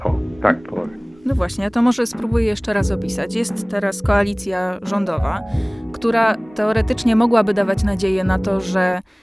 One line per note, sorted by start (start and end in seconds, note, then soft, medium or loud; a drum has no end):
0.06 2.76 E3 medium
0.06 2.77 B3 medium
0.06 2.78 D#4 medium
0.06 kick loud
0.06 closed hi-hat loud
0.06 crash loud
0.12 2.79 F#4 medium
0.12 2.80 G#4 medium
0.44 closed hi-hat medium
0.76 snare loud
0.76 clap loud
0.76 closed hi-hat loud
1.12 closed hi-hat medium
1.31 kick loud
1.44 closed hi-hat medium
1.79 closed hi-hat medium
2.13 snare loud
2.13 clap loud
2.13 closed hi-hat medium
2.31 kick loud
2.48 closed hi-hat medium
2.78 5.48 F#3 medium
2.78 5.49 C#4 medium
2.78 5.49 E4 medium
2.78 kick loud
2.78 closed hi-hat loud
2.82 5.50 G#4 medium
2.82 5.51 A4 medium
2.82 5.52 B4 medium
3.17 closed hi-hat medium
3.49 snare loud
3.49 clap loud
3.49 closed hi-hat loud
3.85 closed hi-hat medium
4.04 kick loud
4.17 closed hi-hat medium
4.52 closed hi-hat medium
4.85 5.05 C#5 medium
4.85 snare loud
4.85 clap loud
4.85 closed hi-hat medium
5.07 5.19 E5 medium
5.18 5.39 F#5 medium
5.18 kick loud
5.18 closed hi-hat medium
5.41 5.73 G#5 medium
5.52 8.21 E3 medium
5.52 8.23 E3 medium
5.52 8.23 G#3 medium
5.52 8.22 B3 medium
5.52 8.23 D#4 medium
5.52 8.23 F#4 medium
5.52 kick loud
5.52 closed hi-hat medium
5.57 8.24 F#4 medium
5.57 8.25 G#4 medium
5.89 closed hi-hat medium
6.22 snare loud
6.22 clap medium
6.22 closed hi-hat loud
6.58 closed hi-hat medium
6.77 kick loud
6.90 closed hi-hat medium
7.25 closed hi-hat medium
7.58 snare loud
7.58 clap loud
7.58 closed hi-hat medium
7.77 kick loud
7.93 closed hi-hat medium
8.23 8.94 F#3 medium
8.23 8.94 A3 medium
8.23 8.94 B3 medium
8.23 8.94 C#4 medium
8.23 8.94 E4 medium
8.23 8.94 G#5 medium
8.23 kick loud
8.23 closed hi-hat loud
8.28 8.94 G#4 medium
8.28 8.94 A4 medium
8.28 8.94 B4 medium
8.62 closed hi-hat medium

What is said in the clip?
O, tak powiem. No właśnie, to może spróbuję jeszcze raz opisać. Jest teraz koalicja rządowa, która teoretycznie mogłaby dawać nadzieję na to, że